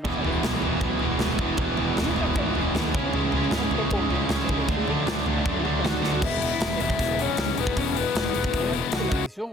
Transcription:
<<
  \new Staff \with { instrumentName = "Lead electric guitar" } { \time 4/4 \key e \major \tempo 4 = 156 r1 | r1 | r1 | r2. <fis' fis''>4 |
<e' e''>4. <e' e''>4 <cis' cis''>4 <b b'>8 | <cis' cis''>8 <b b'>2 r8 <fis' fis''>4 | }
  \new Staff \with { instrumentName = "Distorted electric guitar" } { \clef bass \time 4/4 \key e \major <e gis b e'>8 <e gis b e'>8 <e gis b e'>8 <e gis b e'>8 <e gis b e'>8 <e gis b e'>8 <e gis b e'>8 <e gis b e'>8 | <e gis b e'>8 <e gis b e'>8 <e gis b e'>8 <e gis b e'>8 <e gis b e'>8 <e gis b e'>8 <e gis b e'>8 <cis gis cis' e'>8 | <cis gis cis' e'>8 <cis gis cis' e'>8 <cis gis cis' e'>8 <cis gis cis' e'>8 <cis gis cis' e'>8 <cis gis cis' e'>8 <cis gis cis' e'>8 <cis gis cis' e'>8 | <d fis a d'>8 <d fis a d'>8 <d fis a d'>8 <d fis a d'>8 <d fis a d'>8 <d fis a d'>8 <d fis a d'>8 <d fis a d'>8 |
<e gis b e'>8 <e gis b e'>8 <e gis b e'>8 <e gis b e'>8 <e gis b e'>8 <e gis b e'>8 <e gis b e'>8 <e gis b e'>8 | <e gis b e'>8 <e gis b e'>8 <e gis b e'>8 <e gis b e'>8 <e gis b e'>8 <e gis b e'>8 <e gis b e'>8 <cis gis cis' e'>8 | }
  \new Staff \with { instrumentName = "Overdriven electric guitar" } { \clef bass \time 4/4 \key e \major <e, b, e>8 <e, b, e>8 <e, b, e>8 <e, b, e>8 <e, b, e>8 <e, b, e>8 <e, b, e>8 <e, b, e>8 | <e, b, e>8 <e, b, e>8 <e, b, e>8 <e, b, e>8 <e, b, e>8 <e, b, e>8 <e, b, e>8 <cis gis cis'>8 | <cis gis cis'>8 <cis gis cis'>8 <cis gis cis'>8 <cis gis cis'>8 <cis gis cis'>8 <cis gis cis'>8 <cis gis cis'>8 <cis gis cis'>8 | <d a d'>8 <d a d'>8 <d a d'>8 <d a d'>8 <d a d'>8 <d a d'>8 <d a d'>8 <d a d'>8 |
r1 | r1 | }
  \new Staff \with { instrumentName = "Picked electric bass" } { \clef bass \time 4/4 \key e \major e,,8 e,,8 b,,8 e,,8 b,,8 e,,8 e,,8 e,,8 | e,,8 e,,8 e,,8 e,,8 gis,,8 e,,8 dis,8 cis,8 | cis,8 cis,8 gis,8 cis,8 gis,8 cis,8 cis,8 cis,8 | d,8 d,8 d,8 d,8 fis,8 d,8 d,8 d,8 |
e,,4 e,,8 e,,8 e,,4 cis,8 e,,8 | e,,4 e,,8 e,,8 e,,4 c,8 cis,8 | }
  \new DrumStaff \with { instrumentName = "Drums" } \drummode { \time 4/4 <bd tomfh>8 tomfh8 <sn tomfh>8 tomfh8 <bd tomfh>8 tomfh8 <sn tomfh>8 <bd tomfh>8 | <bd tomfh>8 tomfh8 <sn tomfh>8 tomfh8 <bd tomfh>8 tomfh8 <sn tomfh>8 <bd tomfh>8 | tomfh8 tomfh8 <sn tomfh>8 tomfh8 <bd tomfh>8 tomfh8 <sn tomfh>8 <bd tomfh>8 | <bd tomfh>8 tomfh8 <sn tomfh>8 tomfh8 <bd tomfh>8 tomfh8 <sn tomfh>8 sn8 |
<cymc bd>8 hho8 <hho sn>8 hho16 bd16 <hho bd>8 hho8 <hho sn>8 hho16 bd16 | <hho bd>8 hho8 <hho sn>8 hho16 bd16 <hho bd>8 hho8 <hho sn>8 <hho bd>8 | }
>>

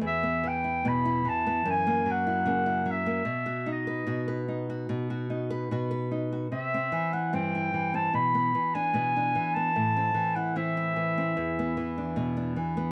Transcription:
<<
  \new Staff \with { instrumentName = "Clarinet" } { \time 4/4 \key e \minor \tempo 4 = 74 e''8 g''8 b''8 a''8 gis''8 fis''4 e''8~ | e''8 dis''4 r2 r8 | e''8. fis''16 g''8. a''16 b''8. gis''4 a''16~ | a''8. fis''16 e''2~ e''8 r8 | }
  \new Staff \with { instrumentName = "Nylon-string guitar" } { \time 4/4 \key e \minor << { r16 b8 e'16 b16 e'8 b16 r16 ais8 e'16 ais16 e'8 ais16 | r16 fis'8 b'16 fis'16 b'8 fis'8 fis'8 b'16 fis'16 b'8 fis'16 | r16 c'8 e'16 c'16 e'8 c'16 r16 b8 d'16 b16 d'8 b16 | r16 c'8 e'16 c'16 e'8 c'16 r16 b8 d'16 b16 d'8 b16 | } \\ { e,8 e8 b,8 e8 fis,8 fis8 cis8 fis8 | b,8 dis'8 b,8 dis'8 b,8 dis'8 b,8 dis'8 | c8 e8 g,8 e8 b,8 e8 b,8 e8 | a,8 e8 e8 e8 e,8 e8 b,8 e8 | } >> }
>>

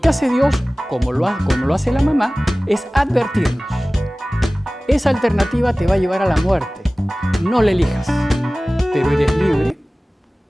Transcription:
<<
  \new Staff \with { instrumentName = "Alto saxophone" } { \time 4/4 \key b \minor \tempo 4 = 124 r1 | r1 | r1 | r1 |
r8 d'4 e'8 fis'8 a'4 g'8 | }
  \new Staff \with { instrumentName = "Clean electric guitar" } { \time 4/4 \key b \minor <a d' fis' b'>8 <a d' fis' b'>16 <a d' fis' cis''>16 r8 <a d' fis' b'>16 <a d' fis' b'>16 r8 <a d' fis' b'>8 <a d' fis' b'>8 r16 <a d' fis' cis''>16 | <a d' fis' b'>8 <a d' fis' cis''>16 <a d' fis' b'>16 r8 <a d' fis' b'>8 r8 <a d' fis' b'>16 <a d' fis' b'>16 r16 <a d' fis' cis''>16 <a d' fis' b'>8 | <b d' fis' b'>8 <b d' fis' b'>16 <b d' fis' cis''>16 r8 <b d' fis' b'>16 <b d' fis' b'>16 r8 <b d' fis' b'>8 <b d' fis' b'>8 r16 <b d' fis' cis''>16 | <b d' fis' b'>8 <b d' fis' cis''>16 <b d' fis' b'>16 r8 <b d' fis' b'>8 r8 <b d' fis' b'>16 <b d' fis' b'>16 r16 <b d' fis' cis''>16 <a d' fis' b'>8 |
<a d' fis' b'>8 <a d' fis' b'>16 <a d' fis' b'>16 r16 <a d' fis' b'>16 <a d' fis' b'>8 r16 <a d' fis' b'>16 <a d' fis' b'>8 r16 <a d' fis' b'>16 <a d' fis' b'>16 r16 | }
  \new Staff \with { instrumentName = "Fingered electric bass" } { \clef bass \time 4/4 \key b \minor b,,16 r8 d,16 b,,8 r8. b,16 r16 fis,16 r16 e,16 g,,16 a,,16 | b,,16 r8 d,16 fis,8 r8. b,16 r16 a,16 b,16 r16 b,,16 fis,,16 | g,,16 r8 a,,16 g,,8 r8. g,16 r16 e,16 r16 d,16 e,,16 fis,,16 | g,,16 r8 a,,16 b,,8 r8. g,16 r16 fis,16 g,16 r16 b,,16 a,,16 |
b,,8 b,,8 b,8 r16 b,,16 r8 d,8 d,8 a,,8 | }
  \new DrumStaff \with { instrumentName = "Drums" } \drummode { \time 4/4 <hh bd>8 hh16 hh16 <hc bd sn>8 hh16 hh16 <hh bd>16 hh16 hh16 <hh sn>16 <hc bd sn>8 hho16 hh16 | <hh bd>8 hh16 hh16 <hc bd sn>8 hh16 hh16 <hh bd>16 hh16 hh16 hh16 <hc bd sn>8 hho16 hh16 | <hh bd>8 hh16 hh16 <hc bd sn>8 hh16 hh16 <hh bd>8 hh16 hh16 <hc bd sn>8 hho16 hh16 | <hh bd>8 hh16 hh16 <hc bd sn>16 <hh bd>16 hh16 hh16 <hh bd>16 hh16 hh16 hh16 <hc bd sn>8 hho16 hh16 |
<cymc bd>8 hh16 hh16 <hc bd sn>8 hh16 hh16 <hh bd>16 hh16 hh16 hh16 <hc bd sn>8 hh16 hh16 | }
>>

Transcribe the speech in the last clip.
que hace Dios como lo, como lo hace la mamá, es advertirnos. Esa alternativa te va a llevar a la muerte. No la elijas, pero eres libre.